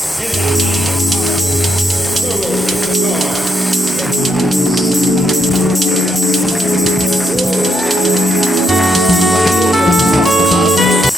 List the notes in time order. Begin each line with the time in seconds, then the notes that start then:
0.32 F#2 A3 C#4 E4 G#4, closed hi-hat
0.48 closed hi-hat
0.60 closed hi-hat
0.74 closed hi-hat
0.86 closed hi-hat
1.00 closed hi-hat
1.12 closed hi-hat
1.26 closed hi-hat
1.38 closed hi-hat
1.52 closed hi-hat
1.64 closed hi-hat
1.78 closed hi-hat
1.90 closed hi-hat
2.05 closed hi-hat
2.16 closed hi-hat
2.31 closed hi-hat
2.41 F#3 B3 D4 F#4 G#4, closed hi-hat
2.57 closed hi-hat
2.69 closed hi-hat
2.83 closed hi-hat
2.95 closed hi-hat
3.09 closed hi-hat
3.21 closed hi-hat
3.35 closed hi-hat
3.47 closed hi-hat
3.61 closed hi-hat
3.73 closed hi-hat
3.87 closed hi-hat
3.99 closed hi-hat
4.13 closed hi-hat
4.25 closed hi-hat
4.40 closed hi-hat
4.50 F#3 C#4 D4 F#4 A4, closed hi-hat
4.66 closed hi-hat
4.77 closed hi-hat
4.92 closed hi-hat
5.03 closed hi-hat
5.18 closed hi-hat
5.29 closed hi-hat
5.44 closed hi-hat
5.56 closed hi-hat
5.70 closed hi-hat
5.82 closed hi-hat
5.96 closed hi-hat
6.08 closed hi-hat
6.22 closed hi-hat
6.34 closed hi-hat
6.48 closed hi-hat
6.58 F#3 B3 C#4 E4 G#4, closed hi-hat
6.75 closed hi-hat
6.86 closed hi-hat
7.01 closed hi-hat
7.13 closed hi-hat
7.27 closed hi-hat
7.39 closed hi-hat
7.53 closed hi-hat
7.65 closed hi-hat
7.79 closed hi-hat
7.91 closed hi-hat
8.05 closed hi-hat
8.17 closed hi-hat
8.31 closed hi-hat
8.43 closed hi-hat
8.57 closed hi-hat
8.68 F#2 A3 C#4 E4 F#4 A4, closed hi-hat, tambourine
8.83 closed hi-hat, tambourine
8.95 closed hi-hat, tambourine, muted conga
9.09 closed hi-hat, tambourine, high conga
9.20 F#4, closed hi-hat, tambourine
9.35 closed hi-hat, tambourine
9.46 closed hi-hat, tambourine, muted conga
9.61 closed hi-hat, tambourine
9.72 A4, closed hi-hat, tambourine
9.87 closed hi-hat, tambourine, muted conga, high conga
9.99 closed hi-hat, tambourine, low conga
10.13 closed hi-hat, tambourine, low conga
10.25 C#5, closed hi-hat, tambourine
10.39 closed hi-hat, tambourine, muted conga
10.51 closed hi-hat, tambourine, high conga
10.66 closed hi-hat, tambourine
10.76 F#3 B3 D4 F#4 G#4 B4, closed hi-hat, tambourine, muted conga
10.92 closed hi-hat, tambourine
11.03 B4, closed hi-hat, tambourine, low conga